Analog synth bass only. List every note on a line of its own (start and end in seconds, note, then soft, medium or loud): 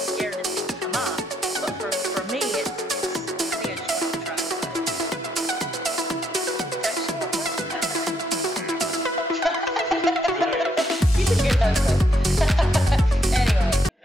0.08 0.18 F#1 medium
0.32 0.42 F#1 medium
0.45 0.55 F#1 medium
0.57 0.67 F#1 medium
0.82 0.92 F#1 medium
0.94 1.04 F#2 loud
1.06 1.16 G#1 medium
1.31 1.41 F#1 medium
1.43 1.53 F#1 loud
1.55 1.65 F#1 medium
1.80 1.90 F#1 medium
1.92 2.02 F#1 loud
2.05 2.15 F#1 medium
2.29 2.39 F#1 medium
2.41 2.51 F#1 medium
2.54 2.64 F#1 medium
2.78 2.88 F#2 medium
2.90 3.01 F#1 medium
3.03 3.13 F#1 medium
3.28 3.38 E1 medium
3.40 3.50 E1 loud
3.52 3.62 E1 medium
3.77 3.87 E1 medium
3.89 3.99 E1 loud
4.01 4.11 E1 medium
4.26 4.36 E1 medium
4.38 4.48 E1 medium
4.51 4.60 E1 medium
4.75 4.85 E1 medium
4.87 4.98 E2 medium
5.00 5.10 F#1 loud
5.24 5.34 E1 medium
5.37 5.47 E1 loud
5.49 5.59 E1 medium
5.74 5.83 E1 medium
5.86 5.96 E1 loud
5.98 6.08 E1 medium
6.23 6.33 E1 medium
6.35 6.45 E1 loud
6.47 6.57 E1 medium
6.72 6.82 E1 medium
6.84 6.94 E2 medium
6.96 7.06 F#1 medium
7.21 7.31 E1 medium
7.46 7.56 E1 medium
7.70 7.80 E1 medium
7.82 7.93 E1 loud
7.95 8.05 E1 medium
8.19 8.29 E1 medium
8.32 8.42 E1 loud
8.44 8.54 E1 medium
8.69 8.78 E1 medium
8.81 8.91 E2 medium
8.93 9.03 F#1 medium
11.14 11.24 F#1 medium
11.27 11.37 F#1 loud
11.39 11.49 F#1 medium
11.64 11.74 F#1 medium
11.76 11.86 F#1 loud
11.88 11.98 F#1 medium
12.13 12.23 F#1 medium
12.25 12.35 F#1 loud
12.38 12.47 F#1 medium
12.62 12.72 F#1 medium
12.74 12.84 F#2 loud
12.87 12.97 G#1 medium
13.11 13.21 F#1 medium
13.23 13.34 F#1 loud
13.36 13.46 F#1 medium
13.60 13.70 F#1 medium
13.72 13.83 F#1 loud
13.85 13.89 F#1 medium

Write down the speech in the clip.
scared and things come up. But for, for me, it's, it's, I think I just went off track, but did I just go off track? Nah. He's a good husband. anyway.